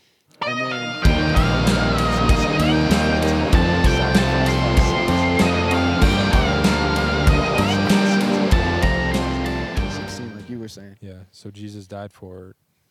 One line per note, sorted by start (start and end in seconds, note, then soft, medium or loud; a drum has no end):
0.42 0.75 D#5 medium
0.72 1.03 F5 loud
1.03 1.32 D#2 loud
1.03 1.35 D#3 medium
1.03 1.35 G3 loud
1.03 1.36 A#3 loud
1.03 1.36 D#4 loud
1.03 3.51 A#4 medium
1.03 1.35 G5 loud
1.03 3.51 G5 medium
1.03 9.73 D6 medium
1.03 3.51 D#6 medium
1.03 kick loud
1.03 ride medium
1.07 1.68 G4 loud
1.35 2.41 A#1 medium
1.35 1.65 D#3 medium
1.35 1.66 G3 medium
1.35 1.66 A#3 medium
1.35 1.67 D#4 medium
1.35 2.91 G4 medium
1.35 1.99 F5 loud
1.35 kick medium
1.35 ride medium
1.66 1.96 D#3 loud
1.66 1.97 G3 loud
1.66 1.97 A#3 loud
1.66 1.97 D#4 loud
1.66 2.29 G4 medium
1.66 snare loud
1.66 ride loud
1.97 2.27 D#3 medium
1.97 2.28 G3 medium
1.97 2.28 A#3 medium
1.97 2.28 D#4 loud
1.97 2.25 D#5 loud
1.97 ride medium
2.27 2.59 D#3 medium
2.27 2.59 G3 medium
2.27 2.60 A#3 medium
2.27 2.60 D#4 medium
2.27 2.58 G4 loud
2.27 2.60 D#5 medium
2.27 kick loud
2.27 ride loud
2.57 2.86 D#2 loud
2.57 2.90 D#3 medium
2.57 2.90 G3 loud
2.57 2.91 A#3 medium
2.57 2.92 G4 medium
2.57 3.17 G5 medium
2.57 ride medium
2.62 2.91 D#4 loud
2.90 3.43 D#2 loud
2.90 3.22 D#3 medium
2.90 3.22 G3 medium
2.90 3.23 A#3 medium
2.90 3.23 D#4 medium
2.90 3.54 G4 medium
2.90 snare loud
2.90 ride loud
2.94 3.53 G4 medium
3.22 3.52 D#3 medium
3.22 3.52 G3 loud
3.22 3.52 A#3 loud
3.22 3.53 D#4 medium
3.22 snare soft
3.22 ride medium
3.53 3.83 F2 medium
3.53 3.80 F2 loud
3.53 3.84 C3 loud
3.53 3.85 F3 medium
3.53 3.84 A3 loud
3.53 3.85 C4 loud
3.53 4.17 F4 loud
3.53 4.16 A4 loud
3.53 6.01 A4 medium
3.53 8.49 F5 medium
3.53 3.86 A5 loud
3.53 6.01 C6 medium
3.53 kick loud
3.53 ride loud
3.84 4.90 C2 medium
3.84 4.15 F2 medium
3.84 4.15 C3 medium
3.84 4.16 F3 medium
3.84 4.16 A3 loud
3.84 4.16 C4 medium
3.84 5.38 A4 medium
3.84 4.17 G5 medium
3.84 kick medium
3.84 ride medium
4.14 4.46 F2 medium
4.14 4.47 C3 medium
4.14 4.48 F3 loud
4.14 4.47 A3 loud
4.14 4.48 C4 loud
4.14 4.79 F4 medium
4.14 4.79 A4 medium
4.14 4.48 A5 loud
4.14 snare loud
4.14 ride loud
4.46 4.77 F2 medium
4.46 4.78 C3 medium
4.46 4.79 F3 medium
4.46 4.79 A3 medium
4.46 4.79 C4 medium
4.46 4.78 C6 loud
4.46 ride medium
4.77 5.09 F2 medium
4.77 5.09 C3 medium
4.77 5.11 F3 medium
4.77 5.10 A3 loud
4.77 5.11 C4 loud
4.77 5.09 F4 loud
4.77 5.07 A4 loud
4.77 5.43 C6 loud
4.77 kick loud
4.77 ride loud
5.08 5.35 F2 medium
5.08 5.39 F2 loud
5.08 5.39 C3 medium
5.08 5.41 F3 medium
5.08 5.40 A3 medium
5.08 5.41 C4 medium
5.08 5.41 F4 medium
5.08 5.42 A4 medium
5.08 ride medium
5.12 5.41 C4 loud
5.39 5.71 F2 medium
5.39 5.94 F2 loud
5.39 5.71 C3 loud
5.39 5.73 F3 medium
5.39 5.72 A3 loud
5.39 5.72 C4 loud
5.39 6.05 F4 medium
5.39 6.02 A4 medium
5.39 5.73 D#5 medium
5.39 snare loud
5.39 ride loud
5.71 6.01 F2 medium
5.71 6.01 C3 loud
5.71 6.05 F3 medium
5.71 6.02 A3 medium
5.71 6.02 C4 loud
5.71 6.02 F5 medium
5.71 ride medium
6.01 6.28 G2 loud
6.01 6.33 G2 medium
6.01 6.34 D3 loud
6.01 7.27 F3 medium
6.01 6.34 G3 loud
6.01 8.50 G4 medium
6.01 6.66 A#4 loud
6.01 6.32 G5 loud
6.01 8.50 A#5 medium
6.01 kick loud
6.01 crash medium
6.06 6.34 A#3 medium
6.06 6.36 D4 loud
6.33 7.39 D2 medium
6.33 6.64 G2 medium
6.33 6.64 D3 medium
6.33 6.65 G3 medium
6.33 6.66 A#3 loud
6.33 6.67 D4 loud
6.33 7.89 G4 medium
6.33 7.30 F5 loud
6.33 kick medium
6.33 ride medium
6.64 6.96 G2 loud
6.64 6.97 D3 loud
6.64 6.97 G3 loud
6.64 6.97 A#3 loud
6.64 6.98 D4 loud
6.64 7.28 A#4 medium
6.64 snare loud
6.64 ride loud
6.96 7.28 G2 medium
6.96 7.28 D3 loud
6.96 7.28 G3 medium
6.96 7.29 A#3 medium
6.96 7.30 D4 loud
6.96 ride medium
7.27 7.58 G2 medium
7.27 7.58 D3 medium
7.27 8.52 F3 medium
7.27 7.59 G3 loud
7.27 7.59 A#3 loud
7.27 7.60 D4 loud
7.27 7.57 A#4 loud
7.27 7.60 D#5 medium
7.27 kick loud
7.27 ride loud
7.58 7.85 G2 loud
7.58 7.89 G2 medium
7.58 7.90 D3 medium
7.58 7.90 G3 medium
7.58 7.91 A#3 medium
7.58 7.91 D4 medium
7.58 7.91 A#4 medium
7.58 8.17 G5 medium
7.58 ride medium
7.89 8.19 G2 loud
7.89 8.20 D3 medium
7.89 8.43 G3 medium
7.89 8.20 G3 loud
7.89 8.21 A#3 loud
7.89 8.22 D4 medium
7.89 8.52 G4 medium
7.89 8.51 A#4 medium
7.89 snare loud
7.89 ride loud
8.21 8.50 G2 medium
8.21 8.51 D3 medium
8.21 8.51 G3 medium
8.21 8.51 A#3 medium
8.21 8.54 D4 medium
8.21 snare soft
8.21 ride medium
8.51 8.79 F2 loud
8.51 8.83 F2 medium
8.51 8.84 C3 loud
8.51 8.84 F3 medium
8.51 8.84 A3 loud
8.51 9.77 A3 medium
8.51 8.85 C4 loud
8.51 9.14 F4 medium
8.51 9.15 A4 loud
8.51 11.00 F5 medium
8.51 8.82 A5 loud
8.51 9.76 C6 medium
8.51 kick loud
8.51 ride loud
8.82 9.62 C2 medium
8.82 9.13 F2 medium
8.82 9.14 C3 medium
8.82 9.15 F3 medium
8.82 9.15 A3 medium
8.82 9.15 C4 loud
8.82 9.77 A4 medium
8.82 9.11 A#5 loud
8.82 kick medium
8.82 ride medium
9.12 9.45 F2 medium
9.12 9.45 C3 loud
9.12 9.76 F4 medium
9.12 9.45 C6 loud
9.12 snare loud
9.12 ride loud
9.16 9.46 F3 medium
9.16 9.46 A3 loud
9.16 9.47 C4 loud
9.16 9.76 A4 medium
9.46 9.75 F2 medium
9.46 9.75 C3 medium
9.46 9.76 F3 medium
9.46 9.76 A3 medium
9.46 9.76 C4 medium
9.46 9.77 D4 medium
9.46 9.78 A5 loud
9.46 ride medium
9.75 10.07 G2 loud
9.75 10.03 G2 medium
9.75 10.07 D3 loud
9.75 11.02 F3 medium
9.75 10.08 G3 loud
9.75 10.08 A#3 loud
9.75 10.09 D4 loud
9.75 11.01 G4 medium
9.75 10.07 A#4 loud
9.75 10.66 G5 medium
9.75 11.00 A#5 medium
9.75 11.00 D6 medium
9.75 kick loud
9.75 ride loud
10.08 10.38 G2 medium
10.08 10.36 G2 loud
10.08 10.39 D3 medium
10.08 10.40 G3 medium
10.08 10.40 A#3 medium
10.08 10.40 D4 loud
10.08 10.41 A#4 medium
10.08 ride medium
10.39 10.68 F2 medium
10.39 10.70 G2 medium
10.39 10.70 D3 medium
10.39 10.71 G3 medium
10.39 10.71 A#3 loud
10.39 10.72 D4 medium
10.39 11.01 G4 medium
10.39 11.01 A#4 medium
10.39 snare loud
10.39 ride loud
10.70 11.00 G2 medium
10.70 10.99 G2 medium
10.70 11.00 D3 medium
10.70 11.01 G3 medium
10.70 11.00 A#3 medium
10.70 11.01 D4 medium
10.70 ride medium